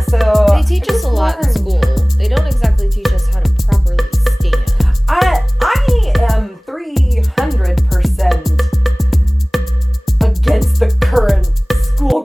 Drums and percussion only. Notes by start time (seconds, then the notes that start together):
0.08 shaker
0.21 cross-stick, shaker
0.35 shaker
0.48 kick, shaker
0.62 shaker
0.75 shaker
0.89 kick, cross-stick, shaker
1.02 shaker
1.16 shaker
1.29 shaker
1.43 shaker
1.56 kick, shaker
1.70 shaker
1.83 kick, cross-stick, shaker
1.97 shaker
2.10 shaker
2.24 shaker
2.37 kick, cross-stick, shaker
2.51 shaker
2.64 kick, shaker
2.78 shaker
2.91 shaker
3.05 kick, cross-stick, shaker
3.18 shaker
3.32 shaker
3.45 kick, shaker
3.59 shaker
3.72 kick, shaker
3.86 shaker
3.99 cross-stick, shaker
4.13 shaker
4.26 cross-stick, shaker
4.41 shaker
4.53 cross-stick, shaker
4.67 shaker
4.80 kick, shaker
4.95 shaker
5.07 shaker
5.21 kick, cross-stick, shaker
5.35 shaker
5.48 shaker
5.61 cross-stick, shaker
5.75 shaker
5.88 kick, shaker
6.03 shaker
6.15 kick, cross-stick, shaker
6.29 shaker
6.96 kick, shaker
7.11 shaker
7.24 shaker
7.38 kick, cross-stick, shaker
7.51 shaker
7.65 shaker
7.78 kick, shaker
7.92 shaker
8.05 kick, shaker
8.19 shaker
8.31 cross-stick, shaker
8.46 shaker
8.59 cross-stick, shaker
8.73 shaker
8.86 cross-stick, shaker
9.00 shaker
9.13 kick, shaker
9.27 shaker
9.40 shaker
9.54 kick, cross-stick, shaker
9.67 shaker
9.81 shaker
9.94 shaker
10.08 shaker
10.21 kick, shaker
10.35 shaker
10.48 kick, cross-stick, shaker
10.62 shaker
10.75 shaker
10.89 shaker
11.02 kick, cross-stick, shaker
11.16 shaker
11.29 kick, shaker
11.44 shaker
11.56 shaker
11.70 kick, cross-stick, shaker
11.83 shaker
11.97 shaker